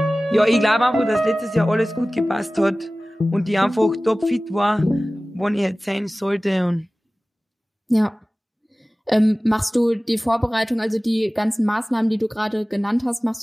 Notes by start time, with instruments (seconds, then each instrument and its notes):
Already playing: synth pluck D#3 C#4, grand piano C#5
0.33 synth pluck A#3
0.53 synth pluck C#4, grand piano D#5
0.94 synth pluck C#4, grand piano E5
1.15 grand piano D#5
1.56 synth pluck E3
1.97 synth pluck B3
2.18 synth pluck E4
2.57 synth pluck E4
3.20 synth pluck E3
3.62 synth pluck B3
3.82 synth pluck E4
4.22 synth pluck E4
4.78 synth pluck D#3 F#3
4.86 synth pluck A#3 C#4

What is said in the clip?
Ja, ich glaube einfach, dass letztes Jahr alles gut gepasst hat und die einfach topfit war, wann ich jetzt sein sollte. Und ja. Ähm, machst du die Vorbereitung, also die ganzen Maßnahmen, die du gerade genannt hast, machst